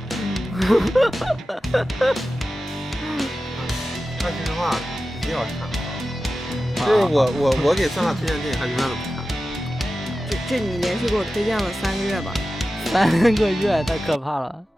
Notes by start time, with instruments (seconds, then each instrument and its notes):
0.10 picked electric bass G1, distorted electric guitar G2 D3 G3, snare, open hi-hat
0.36 picked electric bass E1, distorted electric guitar E2 B2, kick
0.62 picked electric bass E1, distorted electric guitar E2 B2 E3, kick, open hi-hat
0.87 picked electric bass E1, distorted electric guitar E2 B2, kick
1.12 picked electric bass E1, distorted electric guitar E2 B2, snare, open hi-hat
1.39 muted picked electric bass stroke, muted distorted electric guitar stroke
1.64 picked electric bass E1, distorted electric guitar E2 B2, kick, open hi-hat
1.89 picked electric bass G1, distorted electric guitar G2 D3 G3, kick
2.16 picked electric bass E1, distorted electric guitar E2 B2, snare, open hi-hat
2.41 picked electric bass G1, distorted electric guitar G2 D3 G3, kick
2.67 open hi-hat
2.93 picked electric bass A1, distorted electric guitar A2 E3 A3, kick
3.18 picked electric bass E1, distorted electric guitar E2 B2 E3, lead electric guitar B4, snare, open hi-hat
3.60 lead electric guitar A4
3.68 picked electric bass E1, distorted electric guitar E2 B2 E3, lead electric guitar D5, kick, crash
3.94 picked electric bass E1, distorted electric guitar E2 B2, lead electric guitar E5, ride
4.20 picked electric bass G1, distorted electric guitar G2 D3 G3, kick, ride
4.46 picked electric bass A1, distorted electric guitar A2 E3 A3, lead electric guitar G5, kick, ride
4.71 picked electric bass E1, distorted electric guitar E2 B2 E3, snare, ride
4.97 picked electric bass E1, distorted electric guitar E2 B2, lead electric guitar F#5, ride
5.22 picked electric bass D2, distorted electric guitar D3 A3 D4, lead electric guitar E5, kick, ride
5.47 picked electric bass E1, distorted electric guitar E2 B2, lead electric guitar D5, ride
5.72 picked electric bass G1, distorted electric guitar G2 D3 G3, lead electric guitar E5, kick, ride
5.97 picked electric bass E1, distorted electric guitar E2 B2, lead electric guitar B4, ride
6.21 picked electric bass E1, distorted electric guitar E2 B2 E3, kick
6.26 ride
6.49 picked electric bass E1, distorted electric guitar E2 B2, ride
6.74 picked electric bass G1, distorted electric guitar G2 D3 G3, snare, ride
7.00 picked electric bass E1, distorted electric guitar E2 B2, ride
7.25 picked electric bass E1, distorted electric guitar E2 B2, ride
7.50 picked electric bass E1, distorted electric guitar E2 B2 E3, kick, ride
7.76 picked electric bass E1, distorted electric guitar E2 B2 E3, kick, crash
8.03 picked electric bass E1, distorted electric guitar E2 B2, ride
8.27 picked electric bass G1, distorted electric guitar G2 D3 G3, lead electric guitar F#5, kick, ride
8.40 lead electric guitar E5
8.53 picked electric bass A1, distorted electric guitar A2 E3 A3, kick, ride
8.78 picked electric bass E1, distorted electric guitar E2 B2 E3, lead electric guitar G5, snare, ride
9.04 picked electric bass E1, distorted electric guitar E2 B2, ride
9.29 picked electric bass D2, distorted electric guitar D3 A3 D4, lead electric guitar F#5, kick, ride
9.55 picked electric bass E1, distorted electric guitar E2 B2, ride
9.80 picked electric bass G1, distorted electric guitar G2 D3 G3, lead electric guitar E5, kick, ride
10.06 picked electric bass E1, distorted electric guitar E2 B2, ride
10.31 picked electric bass E1, distorted electric guitar E2 B2 E3, lead electric guitar E5, kick, ride
10.57 picked electric bass E1, distorted electric guitar E2 B2, ride
10.82 picked electric bass C2, distorted electric guitar C3 G3 C4, lead electric guitar B4, snare, ride
11.08 picked electric bass E1, distorted electric guitar E2 B2 E3, kick, ride
11.34 lead electric guitar E5, ride
11.59 picked electric bass C2, distorted electric guitar C3 G3 C4, kick, ride
11.84 picked electric bass E1, distorted electric guitar E2 B2 E3, lead electric guitar G5, kick, crash
12.09 picked electric bass E1, distorted electric guitar E2 B2, lead electric guitar E5, ride
12.34 picked electric bass G1, distorted electric guitar G2 D3 G3, kick, ride
12.60 picked electric bass A1, distorted electric guitar A2 E3 A3, lead electric guitar F#5, kick, ride
12.86 picked electric bass E1, distorted electric guitar E2 B2 E3, lead electric guitar G5, snare, ride
13.11 picked electric bass E1, distorted electric guitar E2 B2, lead electric guitar A5, ride
13.36 picked electric bass D2, distorted electric guitar D3 A3 D4, kick, ride
13.62 picked electric bass E1, distorted electric guitar E2 B2, ride
13.87 picked electric bass G1, distorted electric guitar G2 D3 G3, lead electric guitar G5, kick, ride
14.12 distorted electric guitar E2 B2, ride